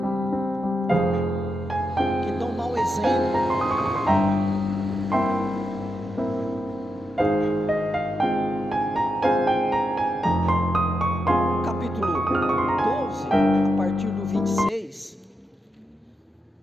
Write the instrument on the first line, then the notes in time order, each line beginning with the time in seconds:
grand piano
Already playing: C2 C3 G3 C4 E4 G4
0.03 G3
0.32 C4
0.63 G3
0.89 F1 F2 G#4 C5 F5
1.70 G#5
1.97 G#3 C4 F4 G5
2.77 A#5
3.04 G#3 C4 F4 C5 F5 G#5
3.34 A#5
3.50 C6
3.61 D#6
3.71 C#6
3.78 D#6
3.86 C#6
3.95 C6
4.07 G1 G2 E5 G5 A#5
5.12 A#3 C4 E4 E5 G5 C6
6.17 A#3 C4 E4
7.18 G#1 G#2 G#4 C5 F5
7.69 D#5
7.94 F5
8.20 G#3 C4 F4 G5
8.71 G#5
8.96 A#5
9.22 G#3 C4 F4 C5 F5 G#5
9.47 G5
9.72 A#5
9.97 G#5
10.23 F1 F2 A#5
10.48 C6
10.75 D#6
11.01 C#6
11.27 G#3 C4 F4 F5 G#5 C6
12.03 D#6
12.15 C#6
12.27 G#3 C4 D#6
12.31 F4 F6
12.42 D#6
12.49 C#6
12.58 C6
12.68 A#5
12.78 G#5
13.31 G1 G2 A#4 E5 G5
14.35 G3 A#3 E4
14.58 C6